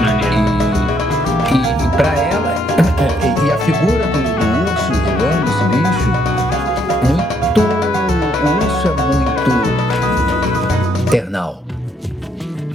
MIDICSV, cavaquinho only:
0, 0, Header, 1, 3, 480
1, 0, Start_track
1, 0, Key_signature, 4, "major"
1, 0, Tempo, 524476
1, 1159, Time_signature, 4, 2, 24, 8
1, 10185, End_track
2, 0, Start_track
2, 0, Title_t, "Cavaquinho"
2, 0, Program_c, 0, 24
2, 63, Note_on_c, 0, 76, 72
2, 65, Note_on_c, 0, 71, 59
2, 75, Note_on_c, 0, 68, 61
2, 181, Note_off_c, 0, 76, 0
2, 182, Note_off_c, 0, 71, 0
2, 187, Note_off_c, 0, 68, 0
2, 205, Note_on_c, 0, 63, 69
2, 206, Note_on_c, 0, 68, 70
2, 214, Note_on_c, 0, 71, 85
2, 221, Note_on_c, 0, 76, 80
2, 312, Note_off_c, 0, 63, 0
2, 312, Note_off_c, 0, 68, 0
2, 315, Note_off_c, 0, 76, 0
2, 316, Note_off_c, 0, 71, 0
2, 326, Note_on_c, 0, 76, 43
2, 333, Note_on_c, 0, 71, 46
2, 344, Note_on_c, 0, 68, 40
2, 433, Note_off_c, 0, 76, 0
2, 434, Note_off_c, 0, 68, 0
2, 436, Note_off_c, 0, 71, 0
2, 549, Note_on_c, 0, 76, 72
2, 556, Note_on_c, 0, 71, 67
2, 563, Note_on_c, 0, 68, 56
2, 784, Note_off_c, 0, 76, 0
2, 787, Note_off_c, 0, 71, 0
2, 791, Note_off_c, 0, 68, 0
2, 815, Note_on_c, 0, 76, 47
2, 825, Note_on_c, 0, 71, 43
2, 834, Note_on_c, 0, 68, 38
2, 905, Note_off_c, 0, 68, 0
2, 906, Note_on_c, 0, 63, 55
2, 910, Note_off_c, 0, 71, 0
2, 914, Note_off_c, 0, 76, 0
2, 916, Note_on_c, 0, 68, 53
2, 921, Note_on_c, 0, 71, 54
2, 925, Note_on_c, 0, 76, 55
2, 1012, Note_off_c, 0, 76, 0
2, 1022, Note_off_c, 0, 63, 0
2, 1022, Note_off_c, 0, 71, 0
2, 1023, Note_on_c, 0, 76, 63
2, 1028, Note_off_c, 0, 68, 0
2, 1033, Note_on_c, 0, 71, 58
2, 1042, Note_on_c, 0, 68, 56
2, 1141, Note_off_c, 0, 76, 0
2, 1146, Note_off_c, 0, 71, 0
2, 1150, Note_off_c, 0, 68, 0
2, 1157, Note_on_c, 0, 62, 76
2, 1161, Note_on_c, 0, 70, 69
2, 1166, Note_on_c, 0, 77, 69
2, 1167, Note_on_c, 0, 80, 69
2, 1268, Note_off_c, 0, 62, 0
2, 1270, Note_off_c, 0, 70, 0
2, 1273, Note_off_c, 0, 77, 0
2, 1273, Note_off_c, 0, 80, 0
2, 1287, Note_on_c, 0, 80, 49
2, 1300, Note_on_c, 0, 77, 46
2, 1302, Note_on_c, 0, 70, 37
2, 1383, Note_off_c, 0, 70, 0
2, 1388, Note_off_c, 0, 77, 0
2, 1389, Note_off_c, 0, 80, 0
2, 1493, Note_on_c, 0, 80, 66
2, 1504, Note_on_c, 0, 77, 59
2, 1511, Note_on_c, 0, 70, 58
2, 1736, Note_off_c, 0, 80, 0
2, 1742, Note_off_c, 0, 77, 0
2, 1745, Note_off_c, 0, 70, 0
2, 1755, Note_on_c, 0, 80, 52
2, 1765, Note_on_c, 0, 77, 46
2, 1767, Note_on_c, 0, 70, 46
2, 1864, Note_off_c, 0, 70, 0
2, 1865, Note_off_c, 0, 77, 0
2, 1867, Note_on_c, 0, 62, 54
2, 1868, Note_off_c, 0, 80, 0
2, 1875, Note_on_c, 0, 70, 53
2, 1876, Note_on_c, 0, 77, 56
2, 1885, Note_on_c, 0, 80, 57
2, 1962, Note_off_c, 0, 80, 0
2, 1973, Note_off_c, 0, 77, 0
2, 1973, Note_on_c, 0, 80, 69
2, 1975, Note_off_c, 0, 70, 0
2, 1984, Note_off_c, 0, 62, 0
2, 1984, Note_on_c, 0, 77, 61
2, 1986, Note_on_c, 0, 70, 59
2, 2096, Note_off_c, 0, 80, 0
2, 2102, Note_off_c, 0, 77, 0
2, 2103, Note_off_c, 0, 70, 0
2, 2112, Note_on_c, 0, 62, 66
2, 2121, Note_on_c, 0, 70, 71
2, 2126, Note_on_c, 0, 77, 71
2, 2130, Note_on_c, 0, 80, 78
2, 2224, Note_off_c, 0, 80, 0
2, 2226, Note_off_c, 0, 62, 0
2, 2230, Note_off_c, 0, 70, 0
2, 2233, Note_off_c, 0, 77, 0
2, 2235, Note_on_c, 0, 80, 46
2, 2249, Note_on_c, 0, 77, 46
2, 2254, Note_on_c, 0, 70, 42
2, 2346, Note_off_c, 0, 77, 0
2, 2347, Note_off_c, 0, 70, 0
2, 2348, Note_off_c, 0, 80, 0
2, 2460, Note_on_c, 0, 80, 65
2, 2467, Note_on_c, 0, 77, 61
2, 2472, Note_on_c, 0, 70, 55
2, 2700, Note_off_c, 0, 80, 0
2, 2704, Note_off_c, 0, 77, 0
2, 2707, Note_off_c, 0, 70, 0
2, 2719, Note_on_c, 0, 80, 51
2, 2729, Note_on_c, 0, 77, 50
2, 2736, Note_on_c, 0, 70, 41
2, 2822, Note_off_c, 0, 70, 0
2, 2823, Note_off_c, 0, 77, 0
2, 2827, Note_on_c, 0, 62, 45
2, 2830, Note_off_c, 0, 80, 0
2, 2833, Note_on_c, 0, 70, 45
2, 2834, Note_on_c, 0, 77, 51
2, 2841, Note_on_c, 0, 80, 56
2, 2926, Note_off_c, 0, 80, 0
2, 2935, Note_off_c, 0, 77, 0
2, 2937, Note_on_c, 0, 80, 71
2, 2944, Note_off_c, 0, 62, 0
2, 2944, Note_off_c, 0, 70, 0
2, 2946, Note_on_c, 0, 77, 64
2, 2955, Note_on_c, 0, 70, 53
2, 3059, Note_off_c, 0, 80, 0
2, 3063, Note_off_c, 0, 77, 0
2, 3068, Note_off_c, 0, 70, 0
2, 3069, Note_on_c, 0, 66, 75
2, 3077, Note_on_c, 0, 69, 71
2, 3083, Note_on_c, 0, 73, 71
2, 3086, Note_on_c, 0, 76, 73
2, 3185, Note_off_c, 0, 66, 0
2, 3186, Note_off_c, 0, 76, 0
2, 3189, Note_off_c, 0, 69, 0
2, 3192, Note_off_c, 0, 73, 0
2, 3197, Note_on_c, 0, 76, 46
2, 3204, Note_on_c, 0, 73, 42
2, 3210, Note_on_c, 0, 69, 37
2, 3288, Note_off_c, 0, 69, 0
2, 3293, Note_off_c, 0, 73, 0
2, 3294, Note_off_c, 0, 76, 0
2, 3407, Note_on_c, 0, 76, 64
2, 3411, Note_on_c, 0, 73, 54
2, 3424, Note_on_c, 0, 69, 58
2, 3649, Note_off_c, 0, 76, 0
2, 3653, Note_off_c, 0, 73, 0
2, 3660, Note_on_c, 0, 76, 49
2, 3662, Note_off_c, 0, 69, 0
2, 3664, Note_on_c, 0, 73, 47
2, 3679, Note_on_c, 0, 69, 45
2, 3761, Note_off_c, 0, 69, 0
2, 3764, Note_on_c, 0, 66, 58
2, 3767, Note_off_c, 0, 73, 0
2, 3772, Note_off_c, 0, 76, 0
2, 3772, Note_on_c, 0, 69, 60
2, 3778, Note_on_c, 0, 73, 61
2, 3783, Note_on_c, 0, 76, 60
2, 3872, Note_off_c, 0, 76, 0
2, 3883, Note_on_c, 0, 76, 69
2, 3884, Note_off_c, 0, 73, 0
2, 3887, Note_off_c, 0, 69, 0
2, 3893, Note_off_c, 0, 66, 0
2, 3895, Note_on_c, 0, 73, 58
2, 3898, Note_on_c, 0, 69, 59
2, 4012, Note_off_c, 0, 76, 0
2, 4018, Note_off_c, 0, 73, 0
2, 4019, Note_off_c, 0, 69, 0
2, 4022, Note_on_c, 0, 66, 79
2, 4029, Note_on_c, 0, 69, 73
2, 4035, Note_on_c, 0, 76, 70
2, 4036, Note_on_c, 0, 73, 83
2, 4140, Note_off_c, 0, 76, 0
2, 4141, Note_off_c, 0, 66, 0
2, 4145, Note_off_c, 0, 69, 0
2, 4149, Note_off_c, 0, 73, 0
2, 4151, Note_on_c, 0, 76, 55
2, 4160, Note_on_c, 0, 73, 47
2, 4162, Note_on_c, 0, 69, 40
2, 4243, Note_off_c, 0, 73, 0
2, 4244, Note_off_c, 0, 69, 0
2, 4251, Note_off_c, 0, 76, 0
2, 4354, Note_on_c, 0, 76, 70
2, 4365, Note_on_c, 0, 73, 62
2, 4372, Note_on_c, 0, 69, 53
2, 4608, Note_off_c, 0, 76, 0
2, 4613, Note_off_c, 0, 73, 0
2, 4617, Note_off_c, 0, 69, 0
2, 4620, Note_on_c, 0, 76, 51
2, 4625, Note_on_c, 0, 73, 50
2, 4636, Note_on_c, 0, 69, 42
2, 4732, Note_off_c, 0, 69, 0
2, 4736, Note_on_c, 0, 66, 46
2, 4737, Note_off_c, 0, 73, 0
2, 4741, Note_off_c, 0, 76, 0
2, 4743, Note_on_c, 0, 69, 46
2, 4748, Note_on_c, 0, 73, 56
2, 4754, Note_on_c, 0, 76, 55
2, 4838, Note_off_c, 0, 76, 0
2, 4848, Note_off_c, 0, 73, 0
2, 4849, Note_on_c, 0, 76, 69
2, 4853, Note_off_c, 0, 69, 0
2, 4858, Note_off_c, 0, 66, 0
2, 4859, Note_on_c, 0, 73, 62
2, 4864, Note_on_c, 0, 69, 53
2, 4975, Note_off_c, 0, 76, 0
2, 4980, Note_off_c, 0, 73, 0
2, 4982, Note_off_c, 0, 69, 0
2, 4994, Note_on_c, 0, 62, 69
2, 4994, Note_on_c, 0, 68, 69
2, 5005, Note_on_c, 0, 71, 72
2, 5005, Note_on_c, 0, 78, 82
2, 5104, Note_off_c, 0, 78, 0
2, 5107, Note_off_c, 0, 62, 0
2, 5107, Note_off_c, 0, 68, 0
2, 5113, Note_off_c, 0, 71, 0
2, 5115, Note_on_c, 0, 78, 42
2, 5125, Note_on_c, 0, 71, 47
2, 5133, Note_on_c, 0, 68, 40
2, 5228, Note_off_c, 0, 78, 0
2, 5230, Note_off_c, 0, 68, 0
2, 5230, Note_off_c, 0, 71, 0
2, 5347, Note_on_c, 0, 78, 62
2, 5350, Note_on_c, 0, 71, 63
2, 5363, Note_on_c, 0, 68, 53
2, 5584, Note_off_c, 0, 78, 0
2, 5585, Note_off_c, 0, 71, 0
2, 5592, Note_off_c, 0, 68, 0
2, 5607, Note_on_c, 0, 78, 53
2, 5613, Note_on_c, 0, 71, 49
2, 5623, Note_on_c, 0, 68, 45
2, 5714, Note_off_c, 0, 78, 0
2, 5715, Note_off_c, 0, 68, 0
2, 5717, Note_off_c, 0, 71, 0
2, 5719, Note_on_c, 0, 62, 54
2, 5726, Note_on_c, 0, 68, 62
2, 5733, Note_on_c, 0, 71, 59
2, 5735, Note_on_c, 0, 78, 65
2, 5822, Note_off_c, 0, 78, 0
2, 5830, Note_off_c, 0, 62, 0
2, 5830, Note_off_c, 0, 71, 0
2, 5833, Note_off_c, 0, 68, 0
2, 5833, Note_on_c, 0, 78, 70
2, 5841, Note_on_c, 0, 71, 61
2, 5847, Note_on_c, 0, 68, 54
2, 5947, Note_off_c, 0, 78, 0
2, 5951, Note_off_c, 0, 71, 0
2, 5954, Note_off_c, 0, 68, 0
2, 5963, Note_on_c, 0, 65, 74
2, 5969, Note_on_c, 0, 71, 69
2, 5973, Note_on_c, 0, 73, 80
2, 5977, Note_on_c, 0, 77, 84
2, 6072, Note_off_c, 0, 65, 0
2, 6075, Note_off_c, 0, 71, 0
2, 6077, Note_off_c, 0, 73, 0
2, 6079, Note_off_c, 0, 77, 0
2, 6103, Note_on_c, 0, 77, 52
2, 6107, Note_on_c, 0, 73, 43
2, 6115, Note_on_c, 0, 71, 42
2, 6187, Note_off_c, 0, 71, 0
2, 6192, Note_off_c, 0, 73, 0
2, 6197, Note_off_c, 0, 77, 0
2, 6301, Note_on_c, 0, 77, 66
2, 6311, Note_on_c, 0, 73, 60
2, 6315, Note_on_c, 0, 71, 54
2, 6540, Note_off_c, 0, 77, 0
2, 6545, Note_off_c, 0, 73, 0
2, 6547, Note_off_c, 0, 71, 0
2, 6568, Note_on_c, 0, 77, 46
2, 6576, Note_on_c, 0, 73, 43
2, 6582, Note_on_c, 0, 71, 41
2, 6667, Note_off_c, 0, 71, 0
2, 6668, Note_off_c, 0, 73, 0
2, 6674, Note_off_c, 0, 77, 0
2, 6676, Note_on_c, 0, 65, 48
2, 6678, Note_on_c, 0, 71, 54
2, 6679, Note_on_c, 0, 73, 52
2, 6687, Note_on_c, 0, 77, 55
2, 6776, Note_off_c, 0, 77, 0
2, 6780, Note_off_c, 0, 73, 0
2, 6787, Note_on_c, 0, 77, 60
2, 6788, Note_off_c, 0, 65, 0
2, 6789, Note_off_c, 0, 71, 0
2, 6791, Note_on_c, 0, 73, 55
2, 6801, Note_on_c, 0, 71, 57
2, 6903, Note_off_c, 0, 77, 0
2, 6905, Note_off_c, 0, 73, 0
2, 6910, Note_off_c, 0, 71, 0
2, 6914, Note_on_c, 0, 64, 61
2, 6922, Note_on_c, 0, 69, 76
2, 6930, Note_on_c, 0, 73, 68
2, 6931, Note_on_c, 0, 78, 76
2, 7027, Note_off_c, 0, 64, 0
2, 7029, Note_off_c, 0, 78, 0
2, 7030, Note_off_c, 0, 69, 0
2, 7034, Note_off_c, 0, 73, 0
2, 7040, Note_on_c, 0, 78, 51
2, 7047, Note_on_c, 0, 73, 45
2, 7053, Note_on_c, 0, 69, 38
2, 7146, Note_off_c, 0, 73, 0
2, 7148, Note_off_c, 0, 69, 0
2, 7149, Note_off_c, 0, 78, 0
2, 7268, Note_on_c, 0, 78, 66
2, 7279, Note_on_c, 0, 73, 61
2, 7283, Note_on_c, 0, 69, 56
2, 7503, Note_off_c, 0, 78, 0
2, 7508, Note_off_c, 0, 73, 0
2, 7511, Note_off_c, 0, 69, 0
2, 7516, Note_on_c, 0, 78, 47
2, 7522, Note_on_c, 0, 73, 51
2, 7531, Note_on_c, 0, 69, 42
2, 7616, Note_off_c, 0, 69, 0
2, 7626, Note_on_c, 0, 64, 53
2, 7627, Note_off_c, 0, 73, 0
2, 7627, Note_off_c, 0, 78, 0
2, 7627, Note_on_c, 0, 69, 59
2, 7638, Note_on_c, 0, 73, 61
2, 7643, Note_on_c, 0, 78, 61
2, 7726, Note_off_c, 0, 78, 0
2, 7733, Note_off_c, 0, 73, 0
2, 7737, Note_on_c, 0, 78, 70
2, 7739, Note_off_c, 0, 69, 0
2, 7742, Note_off_c, 0, 64, 0
2, 7744, Note_on_c, 0, 73, 61
2, 7750, Note_on_c, 0, 69, 54
2, 7857, Note_off_c, 0, 78, 0
2, 7861, Note_off_c, 0, 73, 0
2, 7864, Note_off_c, 0, 69, 0
2, 7874, Note_on_c, 0, 64, 77
2, 7881, Note_on_c, 0, 69, 78
2, 7885, Note_on_c, 0, 73, 80
2, 7893, Note_on_c, 0, 78, 78
2, 7986, Note_off_c, 0, 64, 0
2, 7988, Note_off_c, 0, 78, 0
2, 7989, Note_off_c, 0, 69, 0
2, 7991, Note_off_c, 0, 73, 0
2, 7999, Note_on_c, 0, 78, 52
2, 8006, Note_on_c, 0, 73, 43
2, 8013, Note_on_c, 0, 69, 41
2, 8108, Note_off_c, 0, 78, 0
2, 8111, Note_off_c, 0, 69, 0
2, 8112, Note_off_c, 0, 73, 0
2, 8226, Note_on_c, 0, 78, 69
2, 8233, Note_on_c, 0, 73, 63
2, 8240, Note_on_c, 0, 69, 57
2, 8461, Note_off_c, 0, 78, 0
2, 8465, Note_off_c, 0, 73, 0
2, 8468, Note_off_c, 0, 69, 0
2, 8485, Note_on_c, 0, 78, 57
2, 8492, Note_on_c, 0, 73, 49
2, 8503, Note_on_c, 0, 69, 41
2, 8584, Note_off_c, 0, 69, 0
2, 8587, Note_on_c, 0, 64, 43
2, 8588, Note_off_c, 0, 73, 0
2, 8591, Note_off_c, 0, 78, 0
2, 8595, Note_on_c, 0, 69, 47
2, 8599, Note_on_c, 0, 73, 55
2, 8606, Note_on_c, 0, 78, 54
2, 8687, Note_off_c, 0, 78, 0
2, 8692, Note_off_c, 0, 73, 0
2, 8698, Note_on_c, 0, 78, 60
2, 8701, Note_off_c, 0, 69, 0
2, 8702, Note_off_c, 0, 64, 0
2, 8703, Note_on_c, 0, 73, 64
2, 8712, Note_on_c, 0, 69, 58
2, 8817, Note_off_c, 0, 78, 0
2, 8820, Note_off_c, 0, 73, 0
2, 8824, Note_off_c, 0, 69, 0
2, 8834, Note_on_c, 0, 63, 66
2, 8838, Note_on_c, 0, 69, 72
2, 8843, Note_on_c, 0, 71, 68
2, 8852, Note_on_c, 0, 75, 72
2, 8945, Note_off_c, 0, 63, 0
2, 8947, Note_off_c, 0, 69, 0
2, 8950, Note_off_c, 0, 71, 0
2, 8950, Note_off_c, 0, 75, 0
2, 8961, Note_on_c, 0, 75, 47
2, 8969, Note_on_c, 0, 71, 44
2, 8974, Note_on_c, 0, 69, 43
2, 9065, Note_off_c, 0, 69, 0
2, 9065, Note_off_c, 0, 71, 0
2, 9065, Note_off_c, 0, 75, 0
2, 9177, Note_on_c, 0, 75, 69
2, 9186, Note_on_c, 0, 71, 61
2, 9190, Note_on_c, 0, 69, 55
2, 9416, Note_off_c, 0, 75, 0
2, 9421, Note_off_c, 0, 71, 0
2, 9423, Note_off_c, 0, 69, 0
2, 9443, Note_on_c, 0, 75, 54
2, 9449, Note_on_c, 0, 71, 50
2, 9458, Note_on_c, 0, 69, 40
2, 9541, Note_off_c, 0, 69, 0
2, 9542, Note_on_c, 0, 63, 58
2, 9545, Note_off_c, 0, 71, 0
2, 9549, Note_off_c, 0, 75, 0
2, 9552, Note_on_c, 0, 69, 63
2, 9556, Note_on_c, 0, 71, 56
2, 9559, Note_on_c, 0, 75, 62
2, 9646, Note_off_c, 0, 75, 0
2, 9656, Note_off_c, 0, 71, 0
2, 9657, Note_on_c, 0, 75, 70
2, 9659, Note_off_c, 0, 63, 0
2, 9663, Note_off_c, 0, 69, 0
2, 9667, Note_on_c, 0, 71, 67
2, 9675, Note_on_c, 0, 69, 54
2, 9776, Note_off_c, 0, 75, 0
2, 9781, Note_off_c, 0, 71, 0
2, 9785, Note_off_c, 0, 69, 0
2, 9805, Note_on_c, 0, 63, 82
2, 9811, Note_on_c, 0, 69, 69
2, 9817, Note_on_c, 0, 71, 77
2, 9822, Note_on_c, 0, 75, 76
2, 9910, Note_off_c, 0, 63, 0
2, 9913, Note_off_c, 0, 69, 0
2, 9916, Note_off_c, 0, 71, 0
2, 9918, Note_off_c, 0, 75, 0
2, 9932, Note_on_c, 0, 75, 53
2, 9939, Note_on_c, 0, 71, 42
2, 9942, Note_on_c, 0, 69, 41
2, 10027, Note_off_c, 0, 71, 0
2, 10031, Note_off_c, 0, 69, 0
2, 10033, Note_off_c, 0, 75, 0
2, 10153, Note_on_c, 0, 75, 68
2, 10185, Note_off_c, 0, 75, 0
2, 10185, End_track
3, 0, Start_track
3, 0, Title_t, "Muted cavaquinho strokes"
3, 442, Note_on_c, 9, 29, 40
3, 533, Note_off_c, 9, 29, 0
3, 1391, Note_on_c, 9, 29, 33
3, 1482, Note_off_c, 9, 29, 0
3, 2349, Note_on_c, 9, 29, 38
3, 2440, Note_off_c, 9, 29, 0
3, 3299, Note_on_c, 9, 29, 39
3, 3391, Note_off_c, 9, 29, 0
3, 4251, Note_on_c, 9, 29, 36
3, 4342, Note_off_c, 9, 29, 0
3, 5236, Note_on_c, 9, 29, 35
3, 5328, Note_off_c, 9, 29, 0
3, 6198, Note_on_c, 9, 29, 44
3, 6290, Note_off_c, 9, 29, 0
3, 8119, Note_on_c, 9, 29, 38
3, 8210, Note_off_c, 9, 29, 0
3, 9070, Note_on_c, 9, 29, 34
3, 9161, Note_off_c, 9, 29, 0
3, 10030, Note_on_c, 9, 29, 42
3, 10122, Note_off_c, 9, 29, 0
3, 10185, End_track
0, 0, End_of_file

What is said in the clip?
Maneiro. E e, e para ela, e a figura do, do urso, eu amo esse bicho, muito. O urso é muito ternal.